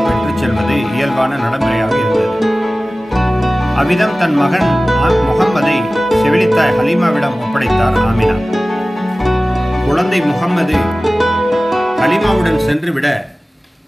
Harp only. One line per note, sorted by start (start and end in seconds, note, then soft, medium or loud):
0.00 0.14 A3 medium
0.00 1.42 D#4 medium
0.08 0.33 G#3 medium
0.34 0.57 G#3 medium
0.58 0.84 G#3 medium
0.85 1.65 G#3 medium
1.36 2.11 E4 medium
1.60 2.38 A3 medium
1.87 3.67 C#4 medium
2.11 2.62 E4 medium
2.39 2.89 A3 medium
2.62 5.11 E4 medium
2.90 4.67 A3 medium
3.12 3.88 F#3 medium
3.39 4.88 B3 medium
3.61 4.11 D4 medium
3.89 4.38 F#3 medium
4.11 6.70 D4 medium
4.39 4.67 F#3 medium
4.61 5.36 G#3 medium
4.88 6.39 B3 medium
5.12 5.61 E4 medium
5.38 5.88 G#3 medium
5.61 8.23 E4 medium
5.89 6.18 G#3 medium
6.12 6.92 A3 medium
6.39 9.49 B3 medium
6.64 7.16 C#4 medium
6.92 7.44 A3 medium
7.16 8.19 C#4 medium
7.45 7.96 A3 medium
7.69 8.46 F#3 medium
7.96 10.79 A3 medium
8.20 8.70 C#4 medium
8.47 8.97 F#3 medium
8.70 9.78 C#4 medium
8.98 9.21 F#3 medium
9.22 9.98 F#3 medium
9.49 11.00 B3 medium
9.72 10.22 D4 medium
9.99 10.48 F#3 medium
10.22 12.57 D4 medium
10.49 10.78 F#3 medium
10.73 11.49 G#3 medium
11.00 12.72 B3 medium
11.23 11.74 E4 medium
11.51 12.00 G#3 medium
11.74 12.72 E4 medium
12.01 12.29 G#3 medium
12.24 12.72 A3 medium
12.51 12.72 C#4 medium